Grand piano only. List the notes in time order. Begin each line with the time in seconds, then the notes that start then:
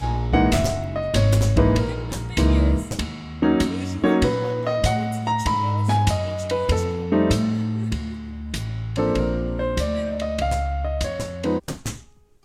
Already playing: G#5
0.33 E3 G#3 A#3 D#4 F#5
0.54 E5
0.96 D#5
1.15 C#5
1.57 E3 G#3 A#3 D#4 B4
1.77 A#4
2.38 E3 G#3 A#3 D#4
3.42 F#3 A#3 C#4 D#4
4.03 F#3 A#3 C#4 D#4 C#5
4.24 B4
4.67 D#5
4.86 F#5
5.27 A#5
5.47 B5
5.89 G#5
6.10 D#5
6.51 B4
6.72 A4
7.12 G3 A3 C4 D#4
8.97 F3 A#3 C4 D4 A4
9.19 A#4
9.59 C5
9.80 D5
10.22 D#5
10.42 F5
10.84 D#5
11.04 C#5
11.44 F3 G#3 B3 D#4 B4